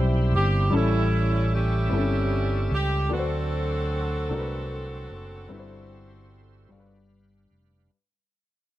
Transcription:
0.00 0.34 B1 medium
0.00 0.74 C3 medium
0.00 0.69 G3 medium
0.00 0.70 G3 medium
0.00 0.69 C4 soft
0.00 0.74 C4 medium
0.00 0.29 E4 soft
0.00 0.69 E4 medium
0.00 0.73 E4 medium
0.00 0.69 G4 medium
0.00 0.74 B4 medium
0.00 0.61 C5 medium
0.32 0.69 G1 medium
0.32 0.71 G4 medium
0.70 1.88 A1 medium
0.70 1.88 A2 medium
0.70 1.78 G3 medium
0.70 3.08 G3 medium
0.70 1.79 C#4 medium
0.70 3.08 C#4 medium
0.70 3.07 E4 soft
0.70 1.79 E4 medium
0.70 3.07 A4 medium
0.70 1.80 A4 medium
0.74 1.89 G3 medium
0.74 1.53 C#4 soft
0.74 1.49 E4 medium
1.54 2.69 C#4 medium
1.54 2.69 E4 medium
1.54 2.72 G4 medium
1.90 2.68 G1 medium
1.90 2.98 G3 medium
1.90 1.98 C4 soft
1.90 2.99 E4 medium
1.94 3.02 C#4 medium
1.94 3.00 A4 medium
2.71 3.08 C#2 medium
2.71 3.10 G4 medium
3.09 4.27 D2 medium
3.09 4.27 D3 medium
3.09 3.18 E3 soft
3.09 4.17 A3 medium
3.09 5.47 C4 medium
3.09 4.18 D4 medium
3.09 5.47 D4 medium
3.09 4.18 F#4 medium
3.09 5.47 A4 medium
3.09 3.19 B4 medium
3.13 7.08 C4 medium
3.13 7.08 F#4 medium
3.13 7.09 A4 medium
3.18 5.50 F#3 medium
3.18 4.22 C5 medium
4.29 5.06 C2 medium
4.29 5.37 A3 medium
4.29 5.38 D4 medium
4.29 5.38 F#4 medium
4.29 4.38 A#4 medium
4.39 5.42 B4 medium
5.10 5.48 F#1 medium
5.49 6.67 G1 medium
5.49 6.67 G2 medium
5.49 6.57 G3 medium
5.49 6.70 G3 medium
5.49 6.58 C4 medium
5.49 6.72 C4 medium
5.49 6.58 E4 medium
5.49 6.72 E4 medium
5.49 5.58 B4 medium
5.49 6.71 C5 medium
5.59 6.62 C5 medium
6.69 7.47 G1 medium
6.69 7.87 G2 medium
6.69 7.77 G3 medium
6.69 7.91 G3 medium
6.69 7.78 D4 medium
6.69 7.91 D4 medium
6.69 7.91 B4 medium
6.69 7.91 F5 soft
6.69 7.79 F5 medium
6.73 6.79 A4 medium
6.80 7.82 B4 medium
7.51 7.88 F1 medium

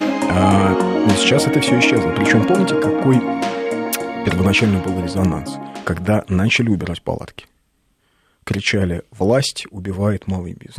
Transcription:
0.00 0.47 G#3 medium
0.00 0.47 C4 medium
0.00 0.47 D#4 medium
0.00 0.47 G#4 medium
0.00 0.48 C5 medium
0.00 0.47 D#5 medium
0.00 0.48 C6 medium
0.07 0.15 C#4 medium
0.22 0.33 G#1 loud
0.22 0.29 C#4 medium
0.22 closed hi-hat medium
0.22 cowbell medium
0.36 0.44 D#4 medium
0.51 0.62 F#1 loud
0.51 1.65 A#3 medium
0.51 1.65 C#4 medium
0.51 0.66 F4 loud
0.51 1.65 F#4 medium
0.51 2.82 A#4 medium
0.51 1.65 A#4 medium
0.51 1.66 C#5 medium
0.51 1.66 F#5 medium
0.51 2.82 C#6 medium
0.51 kick loud
0.51 closed hi-hat medium
0.80 0.91 F#2 loud
0.80 0.88 F4 medium
0.80 closed hi-hat medium
0.80 cowbell medium
0.95 1.02 D#4 medium
1.09 1.24 F4 medium
1.09 snare loud
1.09 closed hi-hat medium
1.24 1.35 F#1 medium
1.38 1.50 F#1 loud
1.38 1.54 D#4 medium
1.38 kick medium
1.38 closed hi-hat medium
1.67 1.79 A#1 loud
1.67 2.82 A#3 medium
1.67 1.75 C#4 medium
1.67 2.82 C#4 medium
1.67 2.82 F4 medium
1.67 2.82 A#4 medium
1.67 2.83 F5 medium
1.67 2.83 G#5 medium
1.67 kick medium
1.67 closed hi-hat medium
1.82 1.90 D#4 medium
1.96 2.08 A#1 loud
1.96 2.12 F4 medium
1.96 kick medium
1.96 closed hi-hat medium
2.11 2.22 A#1 loud
2.25 2.37 A#1 loud
2.25 2.33 D#4 medium
2.25 closed hi-hat medium
2.25 high tom medium
2.40 2.48 C#4 medium
2.40 mid tom medium
2.55 2.66 G#1 medium
2.55 2.62 C#4 medium
2.55 closed hi-hat medium
2.55 mid tom loud
2.69 2.77 D#4 medium
2.69 floor tom loud
2.84 2.95 A#1 loud
2.84 5.13 A#3 medium
2.84 5.13 C#4 medium
2.84 2.99 D#4 medium
2.84 5.13 F4 medium
2.84 5.15 A#4 medium
2.84 5.13 A#4 medium
2.84 5.15 C#5 medium
2.84 5.15 F5 medium
2.84 7.46 C#6 medium
2.84 kick loud
2.84 closed hi-hat medium
2.98 mid tom medium
3.13 3.24 A#1 medium
3.13 3.21 C#4 medium
3.13 closed hi-hat medium
3.28 3.39 A#1 medium
3.28 3.35 F4 medium
3.42 3.53 A#1 loud
3.42 3.58 F4 medium
3.42 snare loud
3.42 closed hi-hat medium
3.71 3.82 A#2 loud
3.71 3.79 D#4 medium
3.71 closed hi-hat medium
3.86 3.94 F4 medium
4.00 4.16 F4 medium
4.00 kick medium
4.00 closed hi-hat medium
4.15 4.26 A#1 loud
4.29 4.41 A#1 medium
4.29 4.37 F4 medium
4.29 kick medium
4.29 closed hi-hat medium
4.44 4.52 D#4 medium
4.58 4.70 A#1 medium
4.58 4.74 F4 medium
4.58 snare loud
4.58 closed hi-hat medium
4.88 4.99 A#1 medium
4.88 4.96 F4 medium
4.88 closed hi-hat medium
5.02 5.10 C#4 medium
5.17 5.28 C#2 loud
5.17 7.46 G#3 medium
5.17 7.46 C#4 medium
5.17 5.32 D#4 loud
5.17 7.46 F4 medium
5.17 7.48 G#4 medium
5.17 7.46 G#4 medium
5.17 7.48 D#5 medium
5.17 7.48 F5 medium
5.17 kick loud
5.17 closed hi-hat medium
5.32 mid tom medium
5.46 5.57 C#3 medium
5.46 5.54 C#4 medium
5.46 closed hi-hat medium
5.61 5.68 F4 medium
5.75 5.91 F4 medium
5.75 snare loud
5.75 closed hi-hat medium
5.90 6.01 C#2 loud
6.04 6.16 C#2 medium
6.04 6.12 D#4 medium
6.04 kick medium
6.04 closed hi-hat medium
6.19 6.27 F4 medium
6.33 6.45 C#2 loud
6.33 6.49 F4 medium
6.33 kick medium
6.33 closed hi-hat medium
6.63 6.74 C#2 loud
6.63 6.70 F4 medium
6.63 closed hi-hat medium
6.77 6.88 C#2 medium
6.77 6.85 D#4 medium
6.91 7.03 C#2 loud
6.91 7.07 F4 medium
6.91 closed hi-hat medium
6.91 high tom medium
7.21 7.32 C2 medium
7.21 7.28 F4 medium
7.21 closed hi-hat medium
7.21 mid tom medium
7.35 7.43 C#4 medium
7.35 floor tom medium

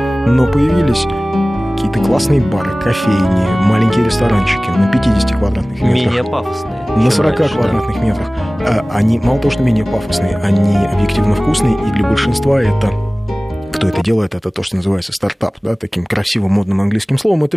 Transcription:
0.00 0.43 C#2 loud
0.00 0.66 C#3 medium
0.00 0.66 C#4 loud
0.00 0.65 F4 medium
0.00 0.28 G#4 loud
0.00 0.66 A#4 medium
0.26 0.50 A#4 loud
0.47 0.67 F#1 medium
0.47 0.93 A4 medium
0.66 1.08 E1 medium
0.66 1.52 E3 medium
0.66 1.29 G3 medium
0.66 1.22 D4 medium
0.66 1.29 D4 medium
0.92 2.19 G4 medium
1.11 1.50 E2 medium
1.33 1.93 G3 medium
1.33 1.93 C#4 medium
1.52 2.14 A1 medium
1.52 2.37 A2 medium
1.52 1.93 E4 medium
1.96 2.37 G3 medium
1.96 2.37 A#3 medium
1.96 2.38 C#4 medium
1.96 2.40 E4 medium
2.16 2.37 C#2 medium
2.38 2.78 D2 medium
2.38 3.22 D3 medium
2.38 3.00 F#3 medium
2.38 3.00 A3 medium
2.38 4.11 C#4 loud
2.60 3.26 D4 medium
2.81 3.21 D2 medium
3.03 3.42 F#3 medium
3.03 3.42 A3 medium
3.03 3.42 C#4 medium
3.25 3.85 A1 loud
3.25 4.08 A2 medium
3.25 3.48 E4 medium
3.46 3.85 F#3 medium
3.46 3.85 A3 medium
3.46 3.86 C#4 medium
3.46 3.89 F#4 loud
3.88 4.08 D2 medium
3.88 4.70 F#3 medium
3.88 4.71 E4 medium
3.88 4.12 A4 loud
4.09 4.50 G#1 medium
4.09 4.93 G#2 medium
4.09 4.97 B3 medium
4.09 4.34 G#4 loud
4.32 4.77 F#4 loud
4.53 4.92 B1 medium
4.73 5.13 G3 medium
4.73 5.13 A#3 medium
4.73 5.13 E4 medium
4.73 5.60 E4 medium
4.95 5.55 C2 medium
4.95 5.78 C3 medium
4.95 5.60 C4 medium
5.16 5.77 G3 medium
5.16 5.77 A#3 medium
5.16 5.77 E4 medium
5.59 5.79 C2 medium
5.80 6.62 F2 medium
5.80 6.64 F3 soft
5.80 6.08 C4 soft
5.80 6.08 D#4 medium
5.80 6.08 G#4 medium
6.22 6.84 C4 medium
6.22 6.84 D#4 medium
6.22 6.84 G#4 medium
6.46 6.70 G4 medium
6.65 6.86 C2 medium
6.65 7.49 C3 soft
6.65 6.90 F4 medium
6.87 7.27 C2 medium
6.87 7.48 C4 medium
6.87 7.48 D#4 medium
6.87 7.12 G4 medium
6.87 7.48 G#4 medium
7.11 7.31 A#4 medium
7.30 7.50 F2 medium
7.30 7.55 G#4 medium
7.51 8.33 C2 medium
7.51 8.34 C3 medium
7.51 7.79 D#3 medium
7.51 7.79 A#3 medium
7.51 7.79 D4 medium
7.51 7.73 A4 medium
7.74 7.98 G4 medium
7.94 8.23 D#3 medium
7.94 8.23 A#3 medium
7.94 8.23 D4 medium
7.94 8.18 F4 medium
8.17 8.43 E4 medium
8.37 8.57 F2 medium
8.37 9.21 F2 medium
8.37 8.55 D#3 medium
8.37 8.55 A3 medium
8.37 8.56 C#4 medium
8.41 8.59 D#4 medium
8.58 8.98 C2 medium
8.58 9.19 D#3 medium
8.58 9.19 A3 medium
8.58 8.72 A3 medium
8.58 9.19 C#4 medium
9.01 9.21 F2 medium
9.22 10.04 A#1 medium
9.22 10.06 A#2 medium
9.22 9.40 F3 medium
9.22 9.41 G#3 medium
9.22 9.41 C#4 medium
9.44 9.83 F3 medium
9.44 9.83 G#3 medium
9.44 9.83 C#4 medium
9.85 10.04 F3 medium
9.85 10.04 G#3 medium
9.85 10.04 C#4 medium
10.08 10.92 F2 medium
10.08 10.28 F2 medium
10.08 10.36 F3 medium
10.08 10.36 G#3 medium
10.08 10.36 C#4 medium
10.13 10.30 F4 medium
10.29 10.69 F2 medium
10.29 10.56 G#3 medium
10.50 10.90 F3 medium
10.50 10.90 G#3 medium
10.50 10.74 C4 medium
10.50 10.90 C#4 medium
10.73 10.92 C#2 medium
10.73 10.99 F4 medium
10.92 11.75 F#1 medium
10.92 11.76 F#3 medium
10.92 11.11 A#3 medium
10.92 11.11 E4 medium
10.92 11.11 G#4 medium
10.97 11.17 E4 medium
11.14 11.32 A#3 medium
11.14 11.41 D#4 medium
11.14 11.33 E4 medium
11.14 11.33 G#4 medium
11.35 11.53 A#3 medium
11.35 11.54 E4 soft
11.35 11.54 G#4 medium
11.40 11.62 F#4 medium
11.58 11.76 A#3 medium
11.58 11.76 E4 medium
11.58 11.85 G4 medium
11.58 11.76 G#4 medium
11.78 11.99 C#2 medium
11.78 12.62 C#3 medium
11.78 12.06 A#3 medium
11.78 12.06 E4 medium
11.78 12.06 G#4 medium
11.84 12.03 G#4 medium
12.01 12.41 C#2 medium
12.01 12.15 C#4 medium
12.22 12.51 A#3 medium
12.22 12.51 E4 medium
12.22 12.51 G#4 medium
12.43 12.63 F#1 medium
12.64 13.46 G#1 medium
12.64 13.48 G#3 medium
12.64 13.07 C4 medium
12.64 13.07 G4 medium
12.64 13.07 A#4 medium
13.28 13.89 C4 medium
13.28 13.89 G4 medium
13.28 13.90 A#4 medium
13.50 13.70 D#2 medium
13.50 14.02 D#3 medium
13.72 14.02 D#2 medium
13.72 13.98 D#4 medium
13.93 14.02 C4 medium
13.93 14.02 G4 medium
13.93 14.02 A#4 medium
13.97 14.02 F4 medium

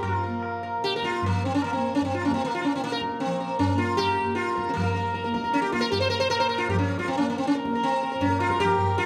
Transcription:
0.00 0.77 A#2 medium
0.00 1.26 F3 medium
0.00 0.28 A#3 medium
0.00 0.59 F4 medium
0.00 tabla na loud
0.00 tabla ge medium
0.23 0.42 A#4 soft
0.28 1.77 A#3 medium
0.43 tabla na medium
0.63 0.82 A#4 soft
0.63 tabla na medium
0.78 2.76 A#2 medium
0.82 0.93 G4 medium
0.82 tabla te medium
0.93 1.05 A#4 medium
0.93 tabla te medium
1.02 1.24 F4 medium
1.02 tabla ke medium
1.12 tabla te medium
1.22 1.45 A#3 medium
1.22 tabla tin medium
1.22 tabla ge medium
1.27 3.25 F3 medium
1.45 1.54 C4 medium
1.55 1.64 C#4 medium
1.62 1.72 A#3 medium
1.62 tabla na medium
1.73 2.28 A#3 medium
1.73 1.93 C4 medium
1.95 2.03 C#4 medium
2.01 2.13 C4 medium
2.01 tabla tin medium
2.01 tabla ge medium
2.14 2.23 F4 medium
2.22 2.33 C#4 medium
2.22 tabla na medium
2.28 3.74 A#3 medium
2.28 tabla ke medium
2.34 2.43 C4 medium
2.41 tabla tin medium
2.45 2.53 A#3 medium
2.55 2.60 F4 medium
2.61 2.73 C#4 medium
2.61 2.63 F4 medium
2.61 tabla na medium
2.75 6.21 A#2 medium
2.75 2.83 C4 medium
2.81 2.92 A#3 medium
2.81 tabla te medium
2.91 3.00 A#4 medium
2.91 tabla te medium
3.01 tabla ke medium
3.12 tabla te medium
3.20 3.59 C4 medium
3.20 tabla tin medium
3.25 4.75 F3 medium
3.40 3.58 A#4 soft
3.59 3.79 C#4 medium
3.59 3.77 A#4 soft
3.59 tabla tin medium
3.59 tabla ge medium
3.74 4.25 A#3 medium
3.74 3.98 F4 medium
3.78 3.97 A#4 soft
3.97 4.35 G4 loud
3.97 4.16 A#4 soft
3.97 tabla na medium
3.97 tabla ge medium
4.19 tabla ge medium
4.25 5.25 A#3 medium
4.35 4.70 F4 medium
4.35 4.54 A#4 soft
4.35 tabla te medium
4.48 tabla te medium
4.55 4.74 A#4 soft
4.55 tabla ke medium
4.67 4.73 C4 soft
4.67 tabla te medium
4.74 6.70 F3 medium
4.74 5.29 A#3 medium
4.74 tabla na loud
4.74 tabla ge loud
4.84 4.94 A#4 soft
4.95 5.13 A#4 soft
5.14 5.23 A#4 soft
5.14 tabla te medium
5.24 5.74 A#3 medium
5.24 5.33 A#4 soft
5.24 tabla te medium
5.34 5.43 A#4 soft
5.34 tabla ke medium
5.43 5.62 A#4 soft
5.43 tabla te medium
5.53 5.61 C#4 medium
5.53 tabla te medium
5.62 5.72 G4 loud
5.62 tabla te medium
5.72 7.19 A#3 medium
5.72 5.82 F4 medium
5.72 tabla ke medium
5.81 5.90 A#4 loud
5.81 tabla te medium
5.92 6.00 G4 medium
5.92 tabla tin medium
5.92 tabla ge medium
6.00 6.09 C5 loud
6.10 6.19 A#4 loud
6.10 tabla na medium
6.20 8.14 A#2 medium
6.20 6.30 C5 loud
6.30 6.39 A#4 loud
6.30 tabla na medium
6.40 6.48 C5 medium
6.49 6.59 A#4 medium
6.58 6.68 F4 medium
6.69 8.62 F3 medium
6.69 6.78 G4 medium
6.69 tabla tin medium
6.69 tabla ge medium
6.79 6.98 C#4 medium
6.88 tabla na medium
6.98 7.08 F4 medium
6.98 tabla ke medium
7.08 7.17 C4 medium
7.08 tabla tin medium
7.17 7.67 A#3 medium
7.17 7.27 C#4 medium
7.30 7.37 A#3 medium
7.38 7.47 C4 medium
7.46 7.55 C#4 medium
7.46 tabla te medium
7.55 7.73 A#4 soft
7.55 tabla te medium
7.65 9.05 A#3 medium
7.65 tabla ke medium
7.74 7.92 A#4 soft
7.74 tabla te medium
7.83 8.23 C4 medium
7.83 tabla tin medium
8.02 8.10 A#4 soft
8.02 tabla na medium
8.12 9.05 A#2 medium
8.12 8.29 A#4 soft
8.21 8.40 C#4 medium
8.21 tabla tin medium
8.21 tabla ge medium
8.30 8.48 A#4 soft
8.40 8.60 F4 loud
8.40 tabla na medium
8.50 8.67 A#4 soft
8.50 tabla ke medium
8.59 9.05 F3 medium
8.59 8.97 G4 loud
8.59 tabla na medium
8.59 tabla ge medium
8.68 8.77 A#4 soft
8.78 8.86 A#4 soft
8.78 tabla ge medium
8.87 9.05 A#4 soft
8.97 9.05 F4 medium
8.97 tabla na medium
8.97 tabla ge medium

